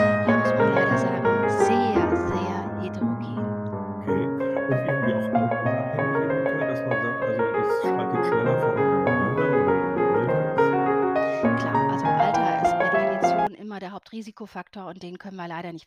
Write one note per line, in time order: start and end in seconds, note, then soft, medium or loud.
0.00 0.20 G#2 medium
0.00 0.87 G#3 soft
0.00 0.23 D#5 loud
0.27 0.52 A#2 medium
0.27 0.44 C#5 medium
0.45 0.60 C5 medium
0.58 0.84 C#3 medium
0.58 0.75 A#4 medium
0.77 0.92 C#5 medium
0.90 1.17 C3 medium
0.90 1.89 A#3 soft
0.90 1.20 C5 medium
1.23 1.51 G#2 medium
1.23 1.42 A#4 medium
1.43 1.59 G#4 medium
1.59 1.87 G2 medium
1.59 1.89 G4 medium
1.94 2.23 F2 medium
1.94 4.02 G#3 soft
1.94 2.03 F4 medium
2.02 2.10 D#4 medium
2.12 3.02 F4 medium
2.31 2.59 G2 medium
2.66 2.94 G#2 soft
3.01 3.29 A#2 medium
3.37 3.65 G#2 medium
3.73 3.99 G2 soft
4.07 4.75 C#3 soft
4.07 4.98 C#4 soft
4.07 4.35 A#4 medium
4.40 4.55 C5 medium
4.57 4.71 C#5 medium
4.72 4.86 D#5 medium
4.88 5.02 C#5 medium
5.02 5.24 A2 soft
5.02 5.34 C5 medium
5.33 5.56 A#2 soft
5.33 5.50 F5 medium
5.51 5.66 C#5 medium
5.65 5.87 C3 soft
5.65 5.97 D#5 medium
5.97 7.31 C#3 soft
5.97 7.78 C#4 soft
5.97 6.13 C#5 medium
6.15 6.29 A#4 medium
6.30 6.44 C5 medium
6.46 6.60 C#5 medium
6.61 6.91 D#5 medium
6.91 7.16 C#5 medium
7.22 7.36 C5 medium
7.39 7.52 A#4 medium
7.54 7.68 G#4 medium
7.70 7.83 A#4 medium
7.83 8.05 F#3 medium
7.83 8.71 C#4 soft
7.83 8.15 F#4 medium
8.14 8.36 F3 medium
8.14 8.29 G#4 medium
8.32 8.45 A#4 medium
8.44 8.66 D#3 medium
8.44 8.60 C5 medium
8.63 8.76 A#4 medium
8.76 8.97 C#3 medium
8.76 9.02 G#4 medium
9.05 9.27 B2 medium
9.05 9.36 C#5 medium
9.36 9.57 C#3 medium
9.36 9.51 B4 medium
9.53 9.67 G#4 medium
9.67 9.88 F#3 medium
9.67 11.39 C#4 soft
9.67 9.93 A#4 medium
9.96 10.17 F3 medium
9.96 10.12 G#4 medium
10.14 10.27 A#4 medium
10.27 10.48 D#3 medium
10.27 10.56 C5 medium
10.57 11.19 C#3 medium
10.57 10.71 A#4 medium
10.73 10.86 F#4 medium
10.86 11.00 G#4 medium
11.02 11.15 F#4 medium
11.16 11.44 D#5 medium
11.43 11.64 A#2 medium
11.43 12.29 C#4 soft
11.43 11.74 C#5 medium
11.73 11.94 C#3 medium
11.73 12.03 A#5 medium
12.03 12.25 D#3 medium
12.03 12.19 G#5 medium
12.20 12.34 F5 medium
12.33 12.54 E3 medium
12.33 12.59 G5 medium
12.63 12.84 F3 medium
12.63 12.78 F5 medium
12.80 12.94 C#5 medium
12.93 13.14 G3 medium
12.93 13.19 E5 medium
13.22 13.43 F3 medium
13.22 13.47 C4 soft
13.22 13.37 F5 medium
13.38 13.47 G#5 medium